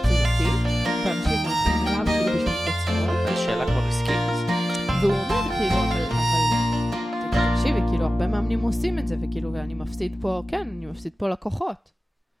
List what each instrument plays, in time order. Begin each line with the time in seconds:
0.04 upright bass A#1, steel-string acoustic guitar A#2, five-string banjo D4, fiddle D5
0.25 five-string banjo F4, fiddle F5
0.44 steel-string acoustic guitar F3 A#3 D4 F4, mandolin A#3 F4 D5 A#5, five-string banjo A#3
0.65 five-string banjo D4, fiddle D5
0.85 steel-string acoustic guitar F3 A#3 D4 F4, mandolin A#3 F4 D5 A#5, five-string banjo A#3, fiddle A#4
1.06 five-string banjo A#4, fiddle F5
1.25 upright bass D#2, steel-string acoustic guitar D#3, five-string banjo D#4, fiddle G5
1.46 five-string banjo A#3, fiddle A#5
1.65 upright bass D2, steel-string acoustic guitar G3 A#3 D#4 G4, mandolin A#3 G4 D#5 A#5, five-string banjo G4
1.86 five-string banjo A#4, fiddle G5
2.05 upright bass D#2, steel-string acoustic guitar G3 A#3 D#4 G4, mandolin A#3 G4 D#5 A#5, five-string banjo A#3, fiddle D#5
2.27 five-string banjo A#4, fiddle C5
2.46 upright bass F2, steel-string acoustic guitar F2, five-string banjo F4, fiddle D5
2.67 five-string banjo F4, fiddle F5
2.87 steel-string acoustic guitar F3 A3 C4 F4, mandolin C4 F4 C5 A5, five-string banjo C4, fiddle D5
3.08 five-string banjo F4, fiddle C5
3.27 steel-string acoustic guitar F3 A3 C4 F4, five-string banjo A#3, mandolin C4 F4 C5 A5, fiddle G4
3.36 five-string banjo C4
3.48 five-string banjo F4, fiddle A4
3.67 upright bass A#1, steel-string acoustic guitar A#2, five-string banjo D4, fiddle A#4
4.07 steel-string acoustic guitar F3 A#3 D4 F4, mandolin A#3 F4 D5 A#5, five-string banjo F4
4.28 steel-string acoustic guitar D4 F4, five-string banjo A#4
4.47 steel-string acoustic guitar F3 A#3 D4 F4, mandolin A#3 F4 D5 A#5, five-string banjo A#3, fiddle D5
4.69 five-string banjo A#4
4.89 upright bass F1, steel-string acoustic guitar F2, five-string banjo C4, fiddle F5
5.09 five-string banjo F4, fiddle G5
5.29 upright bass G1, steel-string acoustic guitar F3 A3 C4 F4, mandolin C4 F4 C5 A5, five-string banjo C4, fiddle A5
5.50 steel-string acoustic guitar C4 F4, five-string banjo F4, fiddle G5
5.69 upright bass A1, steel-string acoustic guitar F3 A3 C4 F4, mandolin C4 F4 C5 A5, five-string banjo C4
5.91 five-string banjo F4, fiddle F5
6.11 upright bass A#1, steel-string acoustic guitar A#2, five-string banjo A#3, fiddle A#5
6.50 steel-string acoustic guitar F3 A#3 D4 F4, mandolin A#3 F4 D5 A#5, five-string banjo A#3
6.73 five-string banjo D4
6.92 steel-string acoustic guitar F3 A#3 D4 F4, mandolin A#3 F4 D5 A#5, five-string banjo A#3
7.13 five-string banjo F4
7.32 upright bass A#1, steel-string acoustic guitar A#2 F3 A#3 D4 F4, mandolin A#3 F4 D5 A#5, five-string banjo A#3 D4
7.36 five-string banjo F4 A#4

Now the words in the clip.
תזונתי, ואנשים הולכים אליו כאילו בשביל תוצאות, אז שאלה כבר עסקית. והוא אומר כאילו, אבל, אבל ת, תקשיבי, כאילו הרבה מאמנים עושים את זה, וכאילו, ואני מפסיד פה, כן, אני מפסיד פה לקוחות.